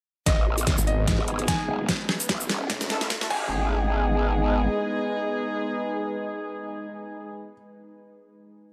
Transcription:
0.26 G#1 G#3 B3 D#4 B4 D#5, kick, snare, closed hi-hat, riser
0.38 A1
0.58 closed hi-hat, shaker
0.67 kick, snare, closed hi-hat
0.72 G#4
0.78 G#1, shaker
0.87 D#5, closed hi-hat
1.00 D#5
1.07 kick, snare, closed hi-hat
1.19 G#1
1.28 G#3 D#4 G#4, closed hi-hat
1.39 closed hi-hat
1.48 G#5, kick, snare, closed hi-hat
1.68 D#1
1.88 A3 C#4 E4, kick, snare, closed hi-hat
2.03 A4
2.09 snare
2.20 closed hi-hat, shaker
2.28 A1 E5, kick, snare, closed hi-hat
2.40 shaker
2.49 snare, closed hi-hat
2.70 E1, kick, snare, closed hi-hat
2.81 snare, shaker
2.90 C#2 A3 E4 A4, snare, closed hi-hat
3.01 snare, closed hi-hat
3.10 kick, snare, closed hi-hat
3.21 A3 E4 A4, snare
3.30 G#1 G#3 B3 D#4 G#4 B4 G#5, kick, crash
3.37 G#4
3.64 D#5

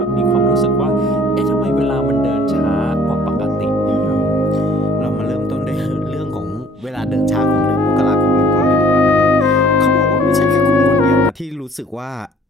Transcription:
0.05 C2 G#3 F4 D#5
0.85 G#3 D#4 D#5
1.65 C#2 G#3 C#4 E5
2.48 D#2 D#3 G3 D#5
2.92 A#3
3.37 G#1 D#3 G#3 C4 D#5
6.96 G#1 C4 D#4
7.37 G4
7.77 C4 D#4 F4 G#4
8.63 C4 D#4 D#5
9.41 C4 D#4 C5
10.20 G#1 C4 C#4 F4 C#5
11.00 A#4

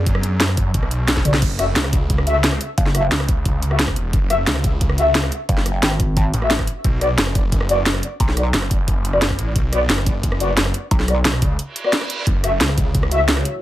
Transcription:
Already playing: F#2 B3 D4 G#4 D5
0.06 kick, closed hi-hat
0.15 cross-stick
0.23 closed hi-hat
0.40 snare, closed hi-hat
0.49 cross-stick
0.57 kick, closed hi-hat
0.74 B1, kick, closed hi-hat
0.83 cross-stick
0.91 closed hi-hat
1.08 snare, closed hi-hat
1.17 kick, snare
1.25 B3 F#4 D5, closed hi-hat, mid tom
1.34 snare
1.42 F#1, kick, closed hi-hat, crash
1.59 A3 F#4 E5, cross-stick, closed hi-hat
1.76 C#2, snare, closed hi-hat
1.84 cross-stick
1.93 kick, closed hi-hat
2.10 kick, closed hi-hat
2.18 cross-stick
2.27 A3 F#4 E5, closed hi-hat
2.44 snare, closed hi-hat
2.52 cross-stick
2.61 closed hi-hat
2.78 F#1, kick, closed hi-hat
2.86 snare
2.95 A3 F#4 E5, cross-stick, closed hi-hat
3.12 C#2, snare, closed hi-hat
3.20 cross-stick
3.29 kick, closed hi-hat
3.45 kick, closed hi-hat
3.62 closed hi-hat
3.71 A3 F#4 E5, cross-stick
3.79 snare, closed hi-hat
3.88 kick, cross-stick
3.96 E1, closed hi-hat
4.13 F#1, kick, closed hi-hat
4.30 A3 F#4 E5, cross-stick, closed hi-hat
4.47 C#2, snare, closed hi-hat
4.56 cross-stick
4.64 kick, closed hi-hat
4.81 kick, closed hi-hat
4.89 cross-stick
4.98 A3 F#4 E5, closed hi-hat
5.15 snare, closed hi-hat
5.23 cross-stick
5.32 closed hi-hat
5.49 F#1, kick, closed hi-hat
5.57 snare
5.66 cross-stick, closed hi-hat
5.83 G#1, snare, closed hi-hat
5.91 cross-stick
6.00 kick, closed hi-hat
6.17 kick, closed hi-hat
6.34 A1, closed hi-hat
6.42 A3 F#4 E5, cross-stick
6.50 snare, closed hi-hat
6.59 kick, cross-stick
6.67 closed hi-hat
6.84 B1, kick, closed hi-hat
7.01 B3 F#4 D5, cross-stick, closed hi-hat
7.18 F#1, snare, closed hi-hat
7.27 cross-stick
7.35 kick, closed hi-hat
7.52 kick, closed hi-hat
7.61 cross-stick
7.69 B3 F#4 D5, closed hi-hat
7.86 snare, closed hi-hat
7.95 cross-stick
8.03 closed hi-hat
8.20 B1, kick, closed hi-hat
8.28 snare
8.37 B3 F#4 D5, cross-stick, closed hi-hat
8.54 F#1, snare, closed hi-hat
8.62 cross-stick
8.71 kick, closed hi-hat
8.88 kick, closed hi-hat
9.05 closed hi-hat
9.13 B3 F#4 D5, cross-stick
9.22 snare, closed hi-hat
9.30 kick, cross-stick
9.39 A1, closed hi-hat
9.56 B1, kick, closed hi-hat
9.73 B3 F#4 D5, cross-stick, closed hi-hat
9.89 F#1, snare, closed hi-hat
9.98 cross-stick
10.06 kick, closed hi-hat
10.23 kick, closed hi-hat
10.32 cross-stick
10.40 B3 F#4 D5, closed hi-hat
10.57 snare, closed hi-hat
10.66 cross-stick
10.74 closed hi-hat
10.91 B1, kick, closed hi-hat
11.00 snare
11.08 B3 F#4 D5, cross-stick, closed hi-hat
11.25 B1, snare, closed hi-hat
11.34 cross-stick
11.42 C#2, kick, closed hi-hat
11.59 closed hi-hat, reverse cymbal
11.76 closed hi-hat
11.84 B3 F#4 D5, cross-stick
11.93 snare, closed hi-hat
12.01 cross-stick
12.10 closed hi-hat
12.27 F#1 A3 E4 F#4 C#5, kick, closed hi-hat
12.44 A3 F#4 E5, cross-stick, closed hi-hat
12.61 C#2, snare, closed hi-hat
12.69 cross-stick
12.78 kick, closed hi-hat
12.95 kick, closed hi-hat
13.03 cross-stick
13.11 A3 F#4 E5, closed hi-hat
13.28 snare, closed hi-hat
13.37 cross-stick
13.45 closed hi-hat

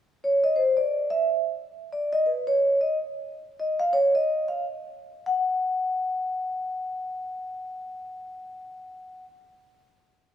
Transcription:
0.24 C#5
0.44 D#5
0.56 C5
0.77 D5
1.10 E5
1.93 D5
2.13 D#5
2.26 B4
2.47 C#5
2.81 D#5
3.60 D#5
3.80 F5
3.93 C#5
4.15 D#5
4.48 F5
5.26 F#5

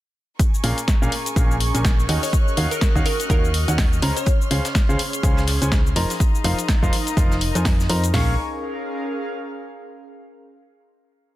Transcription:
0.39 C#4 A#4 G#5 C#6, kick, closed hi-hat, shaker
0.54 G#4, shaker
0.64 A#1 A#2 C#4 G#4 A#4 F5, open hi-hat
0.78 closed hi-hat, shaker
0.88 kick, snare, closed hi-hat, shaker
1.02 A#1 A#2 C#4 G#4 A#4 F5, shaker
1.12 A#4, open hi-hat
1.26 closed hi-hat, shaker
1.36 A#1 A#2 C#4 G#4 A#4 F5, kick, closed hi-hat, shaker
1.51 shaker
1.60 open hi-hat
1.75 A#1 A#2 C#4 G#4 A#4 G#5, closed hi-hat, shaker
1.85 kick, snare, closed hi-hat, shaker
2.00 shaker
2.09 D#2 D#3 D#4 F#4 C#5 D#5 G#5 F6 F#6, open hi-hat
2.23 C#5, open hi-hat, shaker
2.32 F#4, kick, closed hi-hat, shaker
2.48 shaker
2.57 D#2 D#3 D#4 F#4 C#5 F5, open hi-hat
2.71 A#4, closed hi-hat, shaker
2.81 kick, snare, closed hi-hat, shaker
2.91 D#5
2.95 D#2 D#3 D#4 F#4 C#5 F5, kick, shaker
3.06 A#4, open hi-hat
3.20 closed hi-hat, shaker
3.30 D#2 D#3 D#4 F#4 A#4 C#5 F5, kick, closed hi-hat, shaker
3.45 shaker
3.54 open hi-hat
3.68 D#2 D#3 D#4 F#4 C#5 F#5, closed hi-hat, shaker
3.78 kick, snare, open hi-hat, shaker
3.93 shaker
4.02 C#2 C#3 C#4 G#4 C5 C#5 A#5 C6, open hi-hat
4.17 C#5 C6, closed hi-hat, shaker
4.26 kick, closed hi-hat, shaker
4.42 shaker
4.48 C#2 C#3 C#4 G#4 C5 F5, closed hi-hat, open hi-hat
4.65 snare, closed hi-hat, shaker
4.75 kick, snare, closed hi-hat, shaker
4.89 C#2 C#3 C#4 G#4 C5 F5, closed hi-hat, shaker
4.99 closed hi-hat, open hi-hat
5.13 closed hi-hat, shaker
5.23 C#2 C#3 C#4 G#4 C5 F5, kick, closed hi-hat, shaker
5.37 snare, shaker
5.47 snare, closed hi-hat, open hi-hat
5.62 C#2 C#3 C#4 G#4 C5 G#5, closed hi-hat, shaker
5.72 kick, snare, closed hi-hat, shaker
5.87 shaker
5.96 F1 F3 D#4 A#4 C5 D#5 F5 A#5, closed hi-hat, open hi-hat
6.10 snare, open hi-hat, shaker
6.20 kick, closed hi-hat, shaker
6.35 shaker
6.43 F1 F3 D#4 A#4 C5 F5, closed hi-hat, open hi-hat
6.59 closed hi-hat, shaker
6.68 kick, snare, closed hi-hat, shaker
6.83 F1 F3 D#4 A#4 C5 F5, kick, shaker
6.93 closed hi-hat, open hi-hat
7.07 closed hi-hat, shaker
7.17 F1 F3 D#4 A#4 C5 F5, kick, closed hi-hat, shaker
7.31 snare, shaker
7.41 closed hi-hat, open hi-hat
7.55 F2 F3 D#4 A#4 C5 G#5, closed hi-hat, shaker
7.65 kick, snare, closed hi-hat, open hi-hat, shaker
7.80 snare, shaker
7.89 F2 D#4 A#4 C5 A#5, closed hi-hat, open hi-hat
8.04 closed hi-hat, shaker
8.14 A#1 C#4 G#4 A#4 F5 G#5 C#6, snare, floor tom, open hi-hat
8.22 G#4
8.30 A#4
8.36 F5

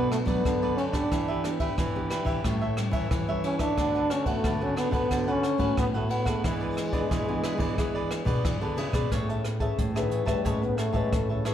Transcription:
Already playing: B2 F#3 A3 B3 D4 B4 D5
0.00 A4
0.11 A3, muted cavaquinho stroke, cross-stick, ride
0.26 F#3 A3 B3 D4 A4 B4 D5, kick, ride
0.45 F#2 D3, kick, cross-stick, ride
0.62 F#3 A3 D4 A4 B4 D5
0.77 C#4 D4 A4 B4 D5, ride
0.93 B3 D4 G4 A4 B4 D5, kick, cross-stick, ride
1.11 E3 D4 G4 B4 E5, kick, cross-stick, ride
1.28 G4 B4 E5
1.44 B3 D4 G4, muted cavaquinho stroke, cross-stick, ride
1.60 G4 B4 E5, kick, ride
1.77 B2 E3 D4 G4 B4 E5, kick, cross-stick, ride
1.95 B3 D4 G4
2.10 D4 G4 B4 E5, cross-stick, ride
2.25 E3 G4 B4 E5, kick, ride
2.44 A2 G3 C#4 E4 G4 A4 C#5 E5, kick, cross-stick, ride
2.62 A4 C#5 E5
2.77 G3 C#4 E4, muted cavaquinho stroke, cross-stick, ride
2.91 E3 A4 C#5 E5, kick, ride
3.11 E3, kick, cross-stick, ride
3.28 G3 C#4 E4 A4 C#5 E5
3.44 C#4 G4 A4 C#5 E5, ride
3.59 D4 A4 C#5 E5, kick, cross-stick, ride
3.78 D3 A3 B3 D4 F#4 A4 B4 F#5, kick, cross-stick, ride
3.95 A4 B4 F#5
4.10 C#4, muted cavaquinho stroke, cross-stick, ride
4.26 A3 B3 F#4 A4 B4 F#5, kick, ride
4.44 A2 D3 D4 A4 B4 F#5, kick, cross-stick, ride
4.61 A3 B3 C#4 F#4
4.76 B3 D4 A4 B4 F#5, cross-stick, ride
4.91 D3 B3 A4 B4 F#5, kick, ride
5.10 D3 A3 B3 D4 F#4 A4 B4 F#5, kick, cross-stick, ride
5.28 C#4 A4 B4 F#5
5.43 muted cavaquinho stroke, cross-stick, ride
5.58 A2 A3 B3 F#4 A4 B4 F#5, kick, ride
5.77 A2 B3, kick, cross-stick, ride
5.94 A3 B3 F#4 A4 B4 F#5
6.09 B3 D4 A4 B4 F#5, ride
6.25 A3 B3 D4 G#4 A4 B4 F#5, kick, cross-stick, ride
6.43 E3 G#3 E4 G#4 B4 D5, kick, cross-stick, ride
6.60 G#4 B4 D5
6.77 muted cavaquinho stroke, cross-stick, ride
6.93 B3 D4 G#4 B4 D5, kick, ride
7.11 B2 E3 E4 G#4 B4 D5, kick, cross-stick, ride
7.29 B3 D4 G#4
7.44 E4 G#4 B4 D5, cross-stick, ride
7.58 E3 G#4 B4 D5, kick, ride
7.78 E3 B3 D4 E4 G#4 B4 D5, kick, cross-stick, ride
7.95 G#4 B4 D5
8.11 muted cavaquinho stroke, cross-stick, ride
8.25 B2 B3 D4 G#4 B4 D5, kick, ride
8.45 B2 E3, kick, cross-stick, ride
8.61 D3 B3 D4 G#4 B4 D5
8.77 C#3 E4 G#4 B4 D5, ride
8.92 B2 C#4 G#4 B4 D5, kick, cross-stick, ride
9.12 A2 A3 G#4 C#5 E5 A5, kick, cross-stick, closed hi-hat
9.29 C#5 E5 A5, closed hi-hat
9.44 muted cavaquinho stroke, cross-stick, closed hi-hat
9.60 C#4 G#4 B4 C#5 E5 A5, kick, closed hi-hat
9.78 A2 E3, kick, closed hi-hat
9.95 D3 C#4 G#4 B4 C#5 E5 A5, cross-stick, closed hi-hat
10.10 E3 G#4 C#5 E5 A5, closed hi-hat
10.26 A2 G3 C#4 G#4 B4 C#5 E5 A5, kick, cross-stick
10.45 A2 G#3 A3 C#4 G#4 B4 C#5 E5 A5, kick, closed hi-hat
10.62 B3, muted cavaquinho stroke, closed hi-hat
10.77 A3 G#4 C#5 E5 A5, cross-stick, closed hi-hat
10.93 A2 G#3 C#4 B4 C#5 E5 A5, kick, closed hi-hat
11.12 A2 E3 A3, kick, cross-stick, closed hi-hat
11.29 C#3 C#5 E5 A5
11.45 E3 C#4 G#4 B4 C#5 E5 A5, cross-stick, closed hi-hat

